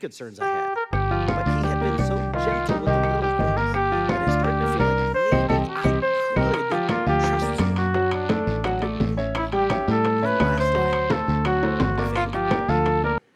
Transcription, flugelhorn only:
0, 0, Header, 1, 2, 480
1, 0, Start_track
1, 0, Key_signature, -2, "minor"
1, 0, Tempo, 350672
1, 1284, Time_signature, 4, 2, 24, 8
1, 18053, End_track
2, 0, Start_track
2, 0, Title_t, "Flugelhorn"
2, 0, Program_c, 0, 56
2, 564, Note_on_c, 0, 67, 86
2, 1011, Note_off_c, 0, 67, 0
2, 1040, Note_on_c, 0, 70, 81
2, 1149, Note_off_c, 0, 70, 0
2, 1267, Note_on_c, 0, 67, 90
2, 1754, Note_on_c, 0, 65, 81
2, 1774, Note_off_c, 0, 67, 0
2, 2227, Note_off_c, 0, 65, 0
2, 2235, Note_on_c, 0, 67, 80
2, 2686, Note_off_c, 0, 67, 0
2, 2715, Note_on_c, 0, 67, 78
2, 3166, Note_off_c, 0, 67, 0
2, 3199, Note_on_c, 0, 65, 92
2, 3647, Note_off_c, 0, 65, 0
2, 3683, Note_on_c, 0, 63, 74
2, 3791, Note_off_c, 0, 63, 0
2, 3921, Note_on_c, 0, 67, 96
2, 4368, Note_off_c, 0, 67, 0
2, 4405, Note_on_c, 0, 67, 101
2, 4881, Note_on_c, 0, 70, 90
2, 4901, Note_off_c, 0, 67, 0
2, 5112, Note_off_c, 0, 70, 0
2, 5120, Note_on_c, 0, 67, 101
2, 5604, Note_on_c, 0, 65, 86
2, 5625, Note_off_c, 0, 67, 0
2, 6070, Note_on_c, 0, 67, 97
2, 6090, Note_off_c, 0, 65, 0
2, 6550, Note_off_c, 0, 67, 0
2, 6558, Note_on_c, 0, 70, 100
2, 7005, Note_off_c, 0, 70, 0
2, 7041, Note_on_c, 0, 72, 109
2, 7487, Note_off_c, 0, 72, 0
2, 7508, Note_on_c, 0, 69, 89
2, 7619, Note_off_c, 0, 69, 0
2, 7765, Note_on_c, 0, 67, 94
2, 8208, Note_off_c, 0, 67, 0
2, 8245, Note_on_c, 0, 72, 104
2, 8726, Note_on_c, 0, 70, 100
2, 8746, Note_off_c, 0, 72, 0
2, 9202, Note_on_c, 0, 67, 92
2, 9223, Note_off_c, 0, 70, 0
2, 9440, Note_off_c, 0, 67, 0
2, 9447, Note_on_c, 0, 65, 84
2, 9666, Note_off_c, 0, 65, 0
2, 9699, Note_on_c, 0, 67, 102
2, 10358, Note_off_c, 0, 67, 0
2, 10641, Note_on_c, 0, 66, 88
2, 11085, Note_off_c, 0, 66, 0
2, 11131, Note_on_c, 0, 62, 83
2, 12029, Note_off_c, 0, 62, 0
2, 12833, Note_on_c, 0, 64, 89
2, 12933, Note_off_c, 0, 64, 0
2, 13076, Note_on_c, 0, 67, 95
2, 13505, Note_off_c, 0, 67, 0
2, 13560, Note_on_c, 0, 69, 102
2, 14033, Note_on_c, 0, 71, 110
2, 14054, Note_off_c, 0, 69, 0
2, 14496, Note_off_c, 0, 71, 0
2, 14504, Note_on_c, 0, 72, 100
2, 15220, Note_on_c, 0, 69, 98
2, 15240, Note_off_c, 0, 72, 0
2, 15687, Note_off_c, 0, 69, 0
2, 15695, Note_on_c, 0, 66, 91
2, 16135, Note_off_c, 0, 66, 0
2, 16178, Note_on_c, 0, 66, 85
2, 16505, Note_off_c, 0, 66, 0
2, 16646, Note_on_c, 0, 65, 94
2, 16753, Note_off_c, 0, 65, 0
2, 16893, Note_on_c, 0, 67, 98
2, 17374, Note_on_c, 0, 69, 103
2, 17394, Note_off_c, 0, 67, 0
2, 17844, Note_off_c, 0, 69, 0
2, 17852, Note_on_c, 0, 70, 97
2, 18053, Note_off_c, 0, 70, 0
2, 18053, End_track
0, 0, End_of_file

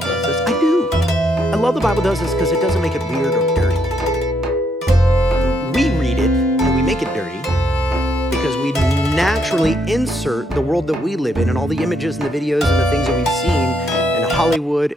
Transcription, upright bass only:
0, 0, Header, 1, 2, 480
1, 0, Start_track
1, 0, Tempo, 874636
1, 514, Time_signature, 9, 3, 24, 8
1, 3871, Tempo, 857143
1, 8073, End_track
2, 0, Start_track
2, 0, Title_t, "Upright bass"
2, 0, Program_c, 0, 32
2, 0, Note_on_c, 0, 41, 78
2, 293, Note_off_c, 0, 41, 0
2, 510, Note_on_c, 0, 40, 97
2, 849, Note_off_c, 0, 40, 0
2, 992, Note_on_c, 0, 35, 96
2, 1331, Note_off_c, 0, 35, 0
2, 1476, Note_on_c, 0, 40, 86
2, 1645, Note_off_c, 0, 40, 0
2, 1957, Note_on_c, 0, 35, 91
2, 2460, Note_off_c, 0, 35, 0
2, 2679, Note_on_c, 0, 29, 96
2, 3013, Note_off_c, 0, 29, 0
2, 3154, Note_on_c, 0, 36, 85
2, 3488, Note_off_c, 0, 36, 0
2, 3626, Note_on_c, 0, 29, 82
2, 3794, Note_off_c, 0, 29, 0
2, 4105, Note_on_c, 0, 36, 85
2, 4615, Note_off_c, 0, 36, 0
2, 4840, Note_on_c, 0, 38, 100
2, 5177, Note_off_c, 0, 38, 0
2, 5316, Note_on_c, 0, 33, 99
2, 5654, Note_off_c, 0, 33, 0
2, 5803, Note_on_c, 0, 38, 92
2, 5970, Note_off_c, 0, 38, 0
2, 6280, Note_on_c, 0, 33, 96
2, 6782, Note_off_c, 0, 33, 0
2, 6994, Note_on_c, 0, 35, 92
2, 7329, Note_off_c, 0, 35, 0
2, 7464, Note_on_c, 0, 41, 86
2, 7801, Note_off_c, 0, 41, 0
2, 7942, Note_on_c, 0, 35, 82
2, 8073, Note_off_c, 0, 35, 0
2, 8073, End_track
0, 0, End_of_file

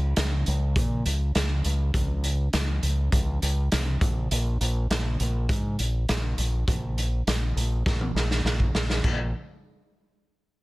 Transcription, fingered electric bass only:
0, 0, Header, 1, 2, 480
1, 0, Start_track
1, 0, Key_signature, -5, "minor"
1, 0, Tempo, 591133
1, 1574, Time_signature, 4, 2, 24, 8
1, 8628, End_track
2, 0, Start_track
2, 0, Title_t, "Fingered electric bass"
2, 0, Program_c, 0, 33
2, 0, Note_on_c, 0, 37, 83
2, 112, Note_off_c, 0, 37, 0
2, 141, Note_on_c, 0, 37, 82
2, 352, Note_off_c, 0, 37, 0
2, 385, Note_on_c, 0, 37, 86
2, 595, Note_off_c, 0, 37, 0
2, 619, Note_on_c, 0, 46, 83
2, 832, Note_off_c, 0, 46, 0
2, 859, Note_on_c, 0, 37, 83
2, 1072, Note_off_c, 0, 37, 0
2, 1099, Note_on_c, 0, 37, 85
2, 1311, Note_off_c, 0, 37, 0
2, 1341, Note_on_c, 0, 37, 79
2, 1553, Note_off_c, 0, 37, 0
2, 1578, Note_on_c, 0, 37, 88
2, 2006, Note_off_c, 0, 37, 0
2, 2059, Note_on_c, 0, 37, 88
2, 2272, Note_off_c, 0, 37, 0
2, 2296, Note_on_c, 0, 37, 85
2, 2510, Note_off_c, 0, 37, 0
2, 2538, Note_on_c, 0, 37, 83
2, 2751, Note_off_c, 0, 37, 0
2, 2781, Note_on_c, 0, 37, 87
2, 2993, Note_off_c, 0, 37, 0
2, 3027, Note_on_c, 0, 36, 84
2, 3236, Note_off_c, 0, 36, 0
2, 3260, Note_on_c, 0, 34, 79
2, 3472, Note_off_c, 0, 34, 0
2, 3503, Note_on_c, 0, 34, 91
2, 3714, Note_off_c, 0, 34, 0
2, 3741, Note_on_c, 0, 34, 86
2, 3953, Note_off_c, 0, 34, 0
2, 3981, Note_on_c, 0, 34, 86
2, 4193, Note_off_c, 0, 34, 0
2, 4223, Note_on_c, 0, 34, 87
2, 4434, Note_off_c, 0, 34, 0
2, 4457, Note_on_c, 0, 44, 86
2, 4671, Note_off_c, 0, 44, 0
2, 4705, Note_on_c, 0, 34, 78
2, 4916, Note_off_c, 0, 34, 0
2, 4949, Note_on_c, 0, 34, 78
2, 5157, Note_off_c, 0, 34, 0
2, 5180, Note_on_c, 0, 34, 76
2, 5393, Note_off_c, 0, 34, 0
2, 5422, Note_on_c, 0, 34, 83
2, 5848, Note_off_c, 0, 34, 0
2, 5903, Note_on_c, 0, 34, 80
2, 6115, Note_off_c, 0, 34, 0
2, 6139, Note_on_c, 0, 34, 77
2, 6352, Note_off_c, 0, 34, 0
2, 6385, Note_on_c, 0, 34, 77
2, 6596, Note_off_c, 0, 34, 0
2, 6616, Note_on_c, 0, 34, 80
2, 6831, Note_off_c, 0, 34, 0
2, 6855, Note_on_c, 0, 34, 75
2, 7070, Note_off_c, 0, 34, 0
2, 7100, Note_on_c, 0, 34, 70
2, 7313, Note_off_c, 0, 34, 0
2, 7342, Note_on_c, 0, 34, 86
2, 7563, Note_off_c, 0, 34, 0
2, 8628, End_track
0, 0, End_of_file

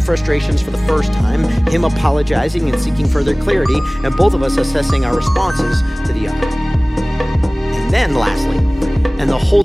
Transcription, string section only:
0, 0, Header, 1, 2, 480
1, 0, Start_track
1, 0, Tempo, 461538
1, 1252, Time_signature, 4, 2, 24, 8
1, 10001, End_track
2, 0, Start_track
2, 0, Title_t, "String section"
2, 0, Program_c, 0, 48
2, 0, Note_on_c, 0, 51, 82
2, 0, Note_on_c, 0, 63, 81
2, 0, Note_on_c, 0, 68, 77
2, 0, Note_on_c, 0, 75, 81
2, 0, Note_on_c, 0, 78, 80
2, 208, Note_on_c, 0, 80, 86
2, 317, Note_off_c, 0, 78, 0
2, 3155, Note_off_c, 0, 51, 0
2, 3168, Note_on_c, 0, 51, 71
2, 3169, Note_off_c, 0, 75, 0
2, 3173, Note_off_c, 0, 68, 0
2, 3175, Note_off_c, 0, 80, 0
2, 3590, Note_on_c, 0, 67, 83
2, 4379, Note_on_c, 0, 82, 93
2, 10001, Note_off_c, 0, 51, 0
2, 10001, Note_off_c, 0, 63, 0
2, 10001, Note_off_c, 0, 67, 0
2, 10001, Note_off_c, 0, 82, 0
2, 10001, End_track
0, 0, End_of_file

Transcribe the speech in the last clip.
frustrations for the first time, him apologizing and seeking further clarity, and both of us assessing our responses to the other. And then, lastly, and the whole